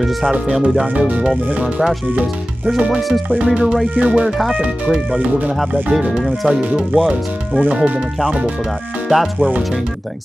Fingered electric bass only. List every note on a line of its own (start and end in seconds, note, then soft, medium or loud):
0.03 0.52 A#1 medium
0.65 0.77 F2 medium
0.80 0.94 A#2 medium
0.96 1.09 G#2 medium
1.10 1.24 F2 medium
1.26 1.75 D#2 medium
1.87 2.12 A#1 medium
2.18 2.42 F2 medium
2.49 2.98 A#1 medium
3.10 3.35 F2 medium
3.41 3.65 F2 medium
3.71 4.21 D#2 medium
4.32 4.57 A#1 medium
4.64 4.88 A#1 medium
4.94 5.43 A#1 medium
5.55 5.80 F2 medium
5.86 6.11 F2 medium
6.17 6.29 D#2 medium
6.78 7.03 F#2 medium
7.10 7.34 F#2 medium
7.40 7.53 A#1 medium
8.02 8.27 D2 medium
8.33 8.58 D2 medium
8.64 8.76 D#2 medium
9.25 9.49 F#2 medium
9.56 9.80 F#2 medium
9.87 9.94 A#1 medium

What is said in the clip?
I just had a family down here that was involved in a hit and run crash, and he goes, There's a license plate reader right here where it happened. Great, buddy. We're going to have that data. We're going to tell you who it was, and we're going to hold them accountable for that. That's where we're changing things.